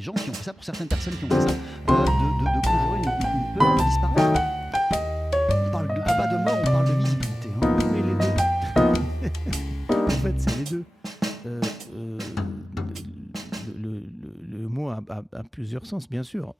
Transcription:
0.16 snare medium
0.33 snare soft
0.33 hi-hat pedal medium
0.73 snare soft
0.90 1.46 F2 medium
0.90 kick medium
0.90 crash medium
1.10 snare soft
1.30 1.47 D3 medium
1.30 1.47 F3 medium
1.30 1.47 G3 medium
1.30 1.47 C4 medium
1.30 snare soft
1.47 2.03 D2 medium
1.47 snare soft
1.47 hi-hat pedal medium
1.47 ride medium
1.88 2.04 D3 medium
1.88 2.04 F3 medium
1.88 2.04 G3 medium
1.88 2.04 C4 medium
1.88 2.05 C6 loud
1.88 kick medium
1.88 ride soft
2.05 2.61 C2 medium
2.05 2.45 A#5 medium
2.05 ride medium
2.46 2.63 G5 medium
2.46 kick soft
2.63 3.19 A#1 medium
2.63 3.03 A5 medium
2.63 hi-hat pedal medium
2.63 ride medium
3.03 3.22 F#5 medium
3.03 ride soft
3.20 3.76 A1 medium
3.20 ride medium
3.24 3.61 G5 medium
3.60 3.76 D#3 medium
3.60 3.76 G3 medium
3.60 3.76 B3 medium
3.60 3.76 C4 medium
3.60 3.78 B5 loud
3.77 4.14 C2 medium
3.77 4.17 A5 medium
3.77 hi-hat pedal medium
3.77 ride medium
4.16 4.33 D#3 medium
4.16 4.33 F#3 medium
4.16 4.33 A3 medium
4.16 4.33 D#4 medium
4.16 4.35 G5 loud
4.16 muted upright bass stroke soft
4.16 snare soft
4.16 ride soft
4.34 4.72 D2 loud
4.34 4.73 F#5 medium
4.34 ride medium
4.74 4.91 G5 loud
4.74 muted upright bass stroke soft
4.74 ride soft
4.91 5.47 D#2 loud
4.91 5.31 D#5 medium
4.91 hi-hat pedal medium
4.91 ride medium
5.32 5.50 C#5 medium
5.32 ride soft
5.49 6.05 G2 medium
5.49 5.88 D5 medium
5.49 ride medium
5.89 6.07 D#5 medium
6.06 6.62 A2 medium
6.06 6.46 F5 loud
6.06 hi-hat pedal medium
6.06 ride medium
6.46 6.64 D#5 medium
6.46 snare soft
6.46 ride soft
6.63 7.19 C3 loud
6.63 7.58 D5 medium
6.63 ride medium
6.85 snare soft
7.04 snare soft
7.20 7.76 A#2 medium
7.20 hi-hat pedal medium
7.20 ride medium
7.62 8.33 F3 medium
7.62 8.33 A#3 medium
7.62 8.33 B3 medium
7.62 8.33 D#4 medium
7.62 kick medium
7.62 ride soft
7.78 8.34 G2 medium
7.78 ride medium
8.20 8.36 D#5 medium
8.20 snare medium
8.36 8.73 F2 medium
8.36 8.76 G5 medium
8.36 hi-hat pedal soft
8.36 ride medium
8.76 8.92 F3 medium
8.76 8.92 A#3 medium
8.76 8.92 B3 medium
8.76 8.92 D#4 medium
8.76 8.87 D#5 loud
8.76 muted upright bass stroke soft
8.76 kick soft
8.76 ride soft
8.93 9.49 D#2 medium
8.93 ride medium
9.35 ride soft
9.50 9.87 C#2 medium
9.50 hi-hat pedal medium
9.50 ride medium
9.89 10.06 G3 medium
9.89 10.06 A#3 medium
9.89 10.06 D4 medium
9.89 10.06 D#4 medium
9.89 muted upright bass stroke soft
9.89 ride soft
10.07 10.46 C2 medium
10.07 snare loud
10.47 snare loud
10.66 hi-hat pedal medium
11.04 snare soft
11.22 snare loud
11.62 snare loud
11.80 hi-hat pedal medium
12.19 snare soft
12.37 floor tom loud
12.77 floor tom medium
12.95 hi-hat pedal medium
13.35 snare medium
13.52 snare medium

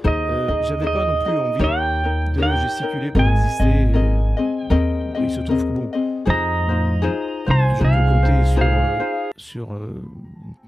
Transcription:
0.04 0.33 D#2 loud
0.04 0.49 D#4 medium
0.04 0.49 G#4 medium
0.04 0.49 C5 medium
0.04 0.47 D#5 medium
0.04 0.86 D#5 medium
0.48 1.21 D#2 medium
0.48 0.81 D#4 soft
0.48 0.82 G#4 soft
0.48 0.82 D#5 medium
0.82 1.27 D#4 medium
0.82 1.26 G#4 medium
0.82 1.27 C5 medium
0.82 1.25 D#5 medium
0.87 1.65 D#5 medium
1.26 1.58 D#4 soft
1.26 1.59 G#4 soft
1.26 1.60 D#5 soft
1.59 2.61 D#2 medium
1.59 2.04 D#4 medium
1.59 2.04 G4 medium
1.59 2.03 A#4 medium
1.59 2.03 C#5 medium
1.64 2.41 G5 medium
2.04 2.37 D#4 soft
2.04 2.37 A#4 soft
2.04 2.38 C#5 soft
2.37 2.82 D#4 medium
2.37 2.82 G4 medium
2.37 2.81 A#4 medium
2.37 2.80 C#5 medium
2.43 3.19 G5 medium
2.81 3.15 D#4 soft
2.81 3.14 A#4 soft
2.81 3.15 C#5 soft
3.15 3.44 G#1 loud
3.15 3.60 C4 medium
3.15 3.60 G#4 medium
3.15 3.60 A#4 medium
3.15 3.58 D#5 medium
3.19 4.62 G#5 medium
3.59 4.32 G#1 medium
3.59 3.93 C4 soft
3.59 3.94 G#4 soft
3.59 3.94 D#5 medium
3.94 4.37 C4 medium
3.94 4.37 G#4 medium
3.94 4.38 A#4 medium
3.94 4.36 D#5 medium
4.37 4.69 C4 soft
4.37 4.70 G#4 soft
4.37 4.70 D#5 soft
4.62 5.47 G5 medium
4.70 5.71 D#2 medium
4.70 5.15 C4 medium
4.70 5.15 G#4 medium
4.70 5.15 A#4 medium
4.70 5.13 D#5 medium
5.15 5.48 C4 soft
5.15 5.49 G#4 medium
5.15 5.49 D#5 medium
5.49 5.93 C4 medium
5.49 5.93 G#4 medium
5.49 5.93 A#4 medium
5.49 5.92 D#5 medium
5.93 6.26 C4 soft
5.93 6.24 G#4 soft
5.93 6.26 D#5 medium
6.25 7.06 F2 medium
6.25 6.70 D#4 medium
6.25 6.69 F4 medium
6.25 6.70 G#4 medium
6.25 6.68 C5 medium
6.30 7.46 D#5 medium
6.30 7.53 A#5 medium
6.69 7.02 D#4 soft
6.69 7.02 F4 soft
6.69 7.03 C5 medium
7.02 7.48 D#4 medium
7.02 7.47 F4 medium
7.02 7.47 G#4 medium
7.02 7.45 C5 medium
7.46 7.70 C2 medium
7.46 7.79 D#4 soft
7.46 7.79 F4 medium
7.46 7.80 C5 medium
7.51 7.84 G#5 medium
7.79 8.82 C2 medium
7.79 8.24 D#4 medium
7.79 8.23 F4 medium
7.79 8.24 G#4 medium
7.79 8.22 C5 medium
7.84 8.56 G#4 medium
7.84 8.60 F5 medium
8.23 8.56 D#4 soft
8.23 8.56 F4 soft
8.23 8.56 C5 medium
8.56 9.00 D#4 medium
8.56 8.99 F4 medium
8.56 9.02 G#4 medium
8.56 8.99 C5 medium
8.61 9.32 G#4 medium
8.61 9.32 F5 medium
9.00 9.32 D#4 soft
9.00 9.32 F4 soft
9.00 9.32 C5 soft

